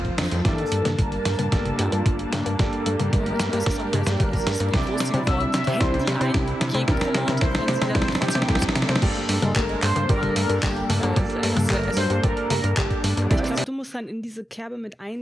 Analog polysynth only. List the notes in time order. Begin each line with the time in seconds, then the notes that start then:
Already playing: F4 C5
0.45 A4
0.99 A#4
1.52 A#4
1.79 F4
2.59 A4
3.13 A#4
3.66 A#4
3.93 G4
4.20 A#4
4.73 D5
5.27 E5
5.53 E5
5.80 C5
6.07 G4
6.88 A#4
7.41 C5
7.95 C5
8.22 G4
9.56 A#4
9.82 C5
10.09 A#4
10.36 A#4
10.63 G4
11.70 A#4
11.97 C5
12.24 A#4
12.50 A#4
12.77 G4